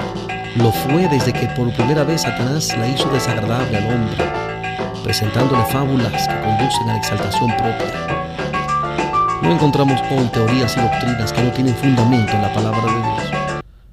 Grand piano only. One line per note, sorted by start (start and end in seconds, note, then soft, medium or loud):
0.00 0.25 F3 medium
0.00 0.26 A3 soft
0.00 0.26 D4 medium
0.60 1.01 G5 medium
0.74 1.46 E3 medium
0.74 1.46 G3 soft
0.74 1.46 C#4 medium
1.04 1.19 A5 loud
1.81 2.22 A5 medium
1.95 2.15 F3 medium
1.95 2.15 A3 medium
1.95 2.15 D4 medium
2.25 2.34 F5 loud
2.70 3.12 E3 medium
2.70 3.13 G3 soft
2.70 2.99 C#4 medium
3.00 3.15 C#4 medium
3.00 3.14 G4 medium
3.00 3.13 A4 medium
3.00 3.13 C#5 medium
3.09 3.12 D#5 medium
3.14 3.29 E4 medium
3.14 3.29 A4 medium
3.14 3.29 C#5 medium
3.14 3.29 E5 medium
3.44 3.58 E3 soft
3.44 3.58 G3 soft
3.44 3.58 C#4 medium
3.88 4.09 F3 medium
3.88 4.09 A3 soft
3.88 4.09 D4 medium
4.18 4.34 F4 medium
4.18 4.33 A4 medium
4.18 4.33 D5 medium
4.18 4.33 F5 medium
4.34 4.49 A4 medium
4.34 4.49 D5 medium
4.34 4.49 F5 medium
4.34 4.48 A5 medium
5.24 5.67 E3 medium
5.24 5.67 G3 medium
5.24 5.67 C#4 medium
5.39 5.54 A4 medium
5.39 5.52 C#5 medium
5.39 5.54 E5 medium
5.39 5.52 A5 medium
5.53 5.63 C#5 medium
5.53 5.63 G5 medium
5.53 5.63 A5 medium
5.53 5.63 C#6 loud
5.82 5.97 E3 medium
5.82 5.97 G3 soft
5.82 5.97 C#4 medium
6.13 6.28 G5 medium
6.28 6.48 F3 medium
6.28 6.49 A3 soft
6.28 6.49 D4 medium
6.28 6.43 F5 medium
6.43 6.58 G5 loud
6.60 6.74 G#5 loud
6.74 6.88 A#5 loud
6.90 7.04 A5 medium
7.05 7.19 D5 medium
7.20 7.34 F5 medium
7.34 7.48 A5 loud
7.49 8.65 E3 medium
7.49 8.65 G3 medium
7.49 8.65 C#4 medium
7.49 7.64 G5 medium
7.64 7.79 F5 medium
7.80 7.94 E5 medium
7.94 8.09 D5 medium
8.10 8.19 C#5 medium
8.54 8.68 C#6 medium
8.68 8.83 D6 loud
8.83 9.43 F3 medium
8.83 9.43 A3 medium
8.83 9.44 D4 medium
8.83 8.98 F5 medium
8.98 9.13 A5 medium
9.13 9.28 D6 loud
9.28 9.43 C#6 medium
9.44 9.57 F3 soft
9.44 9.57 A3 soft
9.44 9.58 D4 medium
9.44 9.59 A#5 loud
9.60 9.74 A5 medium
9.74 9.88 G#5 medium
9.88 10.08 E3 medium
9.88 10.08 G3 soft
9.88 10.09 C#4 medium
9.88 10.30 G5 medium
10.33 10.48 D5 medium
10.48 10.62 E3 medium
10.48 10.62 G3 soft
10.48 10.62 C#4 medium
10.48 10.63 C#5 medium
10.63 10.77 E5 medium
10.77 10.92 G5 loud
10.91 11.07 E5 medium
11.07 11.49 F5 medium
11.21 12.23 F3 medium
11.21 12.23 A3 medium
11.21 12.24 D4 medium
11.97 12.12 A5 medium
12.12 12.27 F#5 medium
12.26 13.02 E3 medium
12.26 13.02 G3 medium
12.26 13.02 C#4 medium
12.26 12.69 G5 medium
12.73 12.87 C6 loud
12.87 13.02 C#6 loud
13.03 13.16 E3 soft
13.03 13.17 G3 soft
13.03 13.17 C#4 medium
13.03 13.18 A5 loud
13.19 13.33 E5 medium
13.34 13.48 C#5 loud
13.48 13.61 F3 medium
13.48 13.61 A3 soft
13.48 13.61 D4 medium
13.48 13.61 D5 medium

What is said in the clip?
Lo fue desde que por primera vez Satanás la hizo desagradable al hombre, presentándole fábulas que conducen a la exaltación propia. No encontramos hoy teorías y doctrinas que no tienen fundamento en la palabra de Dios.